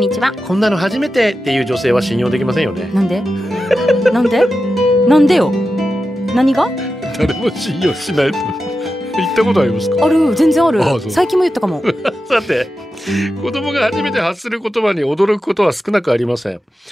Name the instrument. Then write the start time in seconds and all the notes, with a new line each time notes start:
nylon-string guitar
Already playing: D3
0.11 C3 C5
0.24 G4
0.37 F4 D5
0.51 G4
0.63 E4 E5
0.76 G4
0.91 A4 D5
1.04 G4
1.18 E4 E5
1.33 D4
1.47 E4 F5
1.60 G4
1.72 E2 E5
1.86 G3
2.00 F3
2.13 G3
2.26 C4 D5
2.39 G3
2.51 A3 C5
2.64 G3
2.76 C4 G4
2.89 B3
3.00 C4 F4
3.14 G3
3.25 G2 G4
3.39 G3
3.51 F3 A4
3.63 G3
3.76 B3 B4
3.89 G3
4.01 A3 A4
4.14 G3
4.26 B3 B4
4.38 A3
4.51 B3 C5
4.63 G3
4.77 B2 B4
4.89 G3
5.02 F3
5.15 G3
5.27 D4 A4
5.41 G3
5.53 A3 G4
5.66 G3
5.78 D4 E4
5.91 C4
6.03 D4
6.16 G3
6.28 C3 C5
6.41 C4
6.54 B3 E5
6.66 C4
6.77 E4 F#5
6.90 C4
7.02 D4 E5
7.15 C4
7.29 E4 F#5
7.42 D4
7.55 E4 G5
7.70 C4
7.81 D3 F#5
7.94 A4
8.07 G4 G5
8.20 A4
8.33 D4 A5
8.60 B4 F#5
8.72 A4
8.85 D4 G5
9.00 C4
9.13 D4 A5
9.29 A4
9.41 G2 G5
9.56 B4
9.69 A4
9.82 B4
9.98 D4 E5
10.11 B4
10.27 C5
10.41 B4
10.56 B2 D5
10.71 G4
10.86 F#4
11.02 G4
11.17 D3 A4
11.33 G4
11.50 F#4
11.67 G4
11.83 D4
11.98 G4
12.13 A4
12.29 G4
12.46 D3
12.60 F#4
12.77 E4
12.91 F#4
13.06 G2 G4
13.36 B3
13.64 D3
13.92 G3 A4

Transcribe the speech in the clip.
にちは。こんなの初めてっていう女性は信用できませんよね。なんで？なんで？なんでよ？何が？誰も信用しないと。言ったことありますか？ある全然あるあそう最近も言ったかも。さて、子供が初めて発する言葉に驚くことは少なくありません。